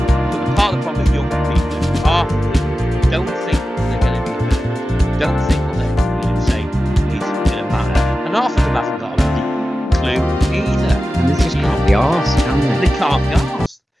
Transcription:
Already playing: string section D#3 F4 D5, tine electric piano A#3 D4 G4
0.08 fingered electric bass C2, tine electric piano A#3 D4 D#4 F4, string section A#3, kick, closed hi-hat, muted conga
0.32 closed hi-hat, muted conga
0.46 fingered electric bass C3, closed hi-hat
0.57 kick, snare, clap, high conga
0.72 fingered electric bass C3
0.82 closed hi-hat
0.95 fingered electric bass C2, closed hi-hat
1.06 fingered electric bass C2, kick, closed hi-hat, muted conga, low conga
1.30 fingered electric bass D2, tine electric piano A#3 D4 D#4 F4, closed hi-hat, muted conga
1.45 closed hi-hat
1.55 fingered electric bass D#2, kick, snare, high conga
1.70 snare
1.80 fingered electric bass F#1, snare, high conga
1.94 snare, high conga
2.04 fingered electric bass G1, string section F3 G4 A4, tine electric piano A#3 D4 F4 A4, kick, closed hi-hat, muted conga
2.18 closed hi-hat
2.29 fingered electric bass G1, closed hi-hat, muted conga
2.42 closed hi-hat
2.54 fingered electric bass D2, kick, snare, clap, high conga
2.78 fingered electric bass A#1, closed hi-hat
2.91 closed hi-hat
3.02 fingered electric bass C2, kick, closed hi-hat, muted conga, low conga
3.16 closed hi-hat
3.27 tine electric piano A#3 D4 F4 C5, closed hi-hat, muted conga
3.41 closed hi-hat
3.52 tine electric piano F5 A#5, kick, snare, clap, high conga
3.77 fingered electric bass A1, tine electric piano C5 F5, open hi-hat, high conga
3.90 closed hi-hat
4.01 fingered electric bass A#1, string section C3 D4, tine electric piano C4 D4 F4 A4, kick, closed hi-hat, muted conga
4.15 closed hi-hat
4.26 closed hi-hat, muted conga
4.39 fingered electric bass A#2, closed hi-hat
4.51 kick, snare, clap, high conga
4.64 fingered electric bass A#2, closed hi-hat
4.76 closed hi-hat
4.89 fingered electric bass A#1, closed hi-hat
4.99 fingered electric bass A#1, kick, closed hi-hat, muted conga
5.13 closed hi-hat
5.23 fingered electric bass C2, tine electric piano C4 D4 F4 A4, closed hi-hat, muted conga
5.38 closed hi-hat
5.49 fingered electric bass D2, kick, snare, clap, high conga
5.73 fingered electric bass A1, open hi-hat, high conga
5.87 closed hi-hat
5.97 fingered electric bass A#1, string section D#3 G3 D4 F4, tine electric piano A#3 D4 F4 G4, kick, closed hi-hat, muted conga
6.23 fingered electric bass A#1, closed hi-hat, muted conga
6.36 closed hi-hat
6.47 fingered electric bass D#2, kick, snare, clap, high conga
6.61 closed hi-hat
6.73 fingered electric bass C2, closed hi-hat
6.86 closed hi-hat
6.96 fingered electric bass D2, kick, closed hi-hat, muted conga, low conga
7.10 closed hi-hat
7.20 tine electric piano A#3 D4 F4 G4, closed hi-hat, muted conga
7.34 closed hi-hat
7.45 tine electric piano C5 F5, kick, snare, clap, high conga
7.70 fingered electric bass B1, tine electric piano F4 A#4, open hi-hat, high conga
7.84 closed hi-hat
7.94 fingered electric bass C2, tine electric piano A#3 D4 D#4 F4, string section A#3, kick, snare, crash
8.57 fingered electric bass C2, tine electric piano A#3 D4 D#4 F4, kick, snare
8.95 string section D3 A3 C4
9.17 fingered electric bass D2, tine electric piano A3 C4 D4 F4, kick, snare, crash
9.91 fingered electric bass D#2, string section D#3 G3 C4 D#4 F4 D#5, tine electric piano A#3 C4 F4 G4, kick, closed hi-hat
10.05 closed hi-hat
10.15 fingered electric bass D#2, tine electric piano A#3 C4 F4 F#4, closed hi-hat, muted conga
10.22 tine electric piano G4
10.29 closed hi-hat
10.41 fingered electric bass D2, kick, snare, clap, high conga
10.54 closed hi-hat
10.66 fingered electric bass C2, closed hi-hat
10.79 closed hi-hat
10.89 string section F4 F5, kick, closed hi-hat, muted conga
11.03 closed hi-hat
11.14 fingered electric bass F2, closed hi-hat, muted conga
11.27 closed hi-hat
11.39 kick, snare, clap, high conga
11.52 fingered electric bass D2, closed hi-hat
11.63 fingered electric bass C2, string section C3 A#3 G4 D5 G5, tine electric piano A#3 D4 D#4 G4, open hi-hat, high conga
11.77 fingered electric bass B1, closed hi-hat
11.88 fingered electric bass C2, kick, closed hi-hat
12.01 closed hi-hat
12.12 tine electric piano A#3 D4 D#4 G4, closed hi-hat, muted conga
12.26 fingered electric bass C2, closed hi-hat
12.37 kick, snare, clap, high conga
12.50 fingered electric bass C2, closed hi-hat
12.62 fingered electric bass C3, closed hi-hat
12.75 closed hi-hat
12.85 kick, closed hi-hat, muted conga, low conga
12.99 closed hi-hat
13.10 fingered electric bass C2, closed hi-hat, muted conga
13.24 closed hi-hat
13.35 fingered electric bass C3, kick, snare, clap, high conga
13.48 closed hi-hat
13.59 fingered electric bass A1, string section C#3 G3 A3 E4 A4 A5, tine electric piano B3 C#4 E4 G4, open hi-hat, high conga

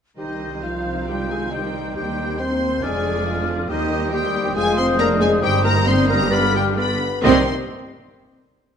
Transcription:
0.18 double bass section C2, cello section C2, french horn section D#3, viola section D#3 G3, violin section C4 D#4 D#5, clarinet D#4, bassoon G4, oboe C5, flute section G6
0.63 french horn section F3, bassoon F4, clarinet F4, violin section F5
1.07 french horn section G3, clarinet G4, oboe C5, violin section G5, flute section G6
1.29 french horn section G#3, clarinet G#4, violin section G#5
1.51 french horn section G3, bassoon D#4, clarinet G4, oboe C5, violin section G5, flute section G6
1.95 cello section D#2, double bass section D#2, french horn section G3, clarinet G4, oboe C5, violin section G5, flute section G6
2.39 french horn section C4, bassoon C4, clarinet C5, oboe C5, violin section C6, flute section G6
2.83 double bass section F1, cello section F2, viola section D3 F3, french horn section G#3, violin section D4 G#4 G#5, bassoon D4, clarinet G#4, oboe D5, flute section F6
3.27 bassoon F4
3.68 double bass section D#2, cello section D#2, french horn section D#3, viola section D#3 G3, violin section C4 G4 D#5, clarinet D#4, bassoon G4, oboe C5, flute section D#6
4.12 french horn section G3, clarinet G4, oboe C5, violin section G5, flute section D#6
4.55 double bass section F1, cello section F2, french horn section G#3, viola section G#3, violin section F4 G#5, bassoon F4, clarinet G#4, oboe C5, flute section D#6
4.77 french horn section C4, clarinet C5, violin section C6
4.98 french horn section A#3, bassoon D4, clarinet A#4, violin section A#5
5.20 french horn section G#3, clarinet G#4, violin section G#5
5.42 double bass section G1, cello section G2, french horn section G3, viola section G3, bassoon C4, violin section D#4 G5, clarinet G4, oboe C5, flute section D#6
5.63 french horn section A#3, clarinet A#4, violin section A#5
5.86 bassoon G3, french horn section C4, oboe C5, clarinet C5, violin section C6, flute section D#6
6.08 french horn section A#3, clarinet A#4, violin section A#5
6.31 viola section D3, french horn section B3, violin section D4 F4 B5, clarinet B4, oboe D5, flute section F6
6.55 french horn section G3, clarinet G4, violin section G5
6.77 bassoon B3, french horn section B3, clarinet B4, oboe D5, violin section B5, flute section F6
7.23 double bass section C2, cello section C3, viola section D#3 C4, bassoon G3, violin section C4 G4 C6, french horn section C4, clarinet C5, oboe D#5, flute section C6

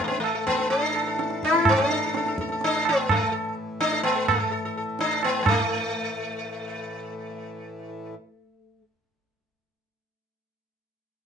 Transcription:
Already playing: harmonium A2 E3
0.00 sitar A3, tabla ke
0.08 sitar B3
0.12 tabla te
0.20 sitar A3, tabla na
0.35 sitar A4
0.47 sitar B3, tabla ke
0.58 sitar A4, tabla te
0.70 sitar D4, tabla tin
0.81 sitar A4
0.94 sitar A4, tabla na
1.07 sitar A4
1.18 sitar A4, tabla te
1.30 tabla te
1.43 sitar E4, tabla ke
1.54 sitar A4, tabla te
1.65 sitar B3, tabla na, tabla ge
1.80 sitar A4
1.90 sitar D4 A4, tabla te
2.06 sitar A4
2.14 sitar A4, tabla te
2.26 sitar A4, tabla te
2.38 sitar A4, tabla ke
2.49 sitar A4, tabla te
2.61 sitar D4, tabla te
2.76 sitar A4
2.85 sitar B3, tabla na
3.09 sitar A3, tabla na, tabla ge
3.21 sitar A4
3.32 sitar A4
3.80 sitar D4, tabla te
3.93 sitar A4
4.03 sitar B3, tabla na
4.16 sitar A4
4.28 sitar A3, tabla na, tabla ge
4.40 sitar A4
4.52 sitar A4
4.65 sitar A4
4.77 sitar A4
4.99 sitar D4, tabla te
5.12 sitar A4
5.23 sitar B3, tabla na
5.43 harmonium E3, sitar B3, tabla na, tabla ge
5.47 harmonium A2, sitar A3

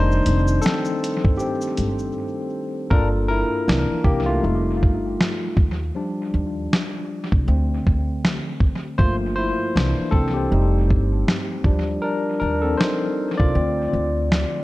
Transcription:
Already playing: upright bass F1, tine electric piano D#3 G3 A3 D4 D#4 C5
0.12 shaker
0.26 upright bass F1, closed hi-hat, shaker
0.48 shaker
0.62 tine electric piano C4 A4, shaker
0.66 snare
0.85 shaker
1.04 closed hi-hat, shaker
1.25 upright bass G1, kick
1.37 tine electric piano C4 G4, shaker
1.61 shaker
1.77 upright bass G1, closed hi-hat, shaker
1.99 shaker
2.90 upright bass G1, tine electric piano A#3 D4 F4 A4 A#4, kick
3.28 tine electric piano E4 A#4
3.67 upright bass C2, tine electric piano E3 A#3 D4, snare
3.90 muted upright bass stroke
4.04 upright bass C2, tine electric piano A#3 G4, kick
4.26 tine electric piano A3 F4
4.43 upright bass F1, tine electric piano G3 A3 D#4
4.83 upright bass G1, kick
5.21 snare
5.57 upright bass D#2, kick
5.95 tine electric piano F3 G3 D4
6.34 upright bass D#2
6.73 snare
7.32 upright bass C2, kick
7.47 upright bass D2, tine electric piano D3 A3 C4
7.87 upright bass D2, kick
8.25 snare
8.60 kick
8.98 upright bass G1, tine electric piano F3 A3 A#3 F4 C5, kick
9.36 tine electric piano E4 C5
9.75 upright bass C2, tine electric piano E3 A#3 D4, snare
9.98 muted upright bass stroke
10.11 upright bass C2, tine electric piano C4 A4, kick
10.33 tine electric piano C4 G4
10.51 upright bass F1, tine electric piano G3 A3 D#4
10.90 upright bass G1, kick
11.28 snare
11.64 upright bass D#2, tine electric piano F3 G3 D4, kick
12.02 tine electric piano D4 A#4
12.40 upright bass D#2, tine electric piano D4 A#4
12.62 tine electric piano C4 A4
12.78 tine electric piano D#4 C5, snare
13.38 upright bass C2, tine electric piano F4 D5, kick
13.55 upright bass D2, tine electric piano D3 A3 C4
13.93 upright bass D2
14.32 snare

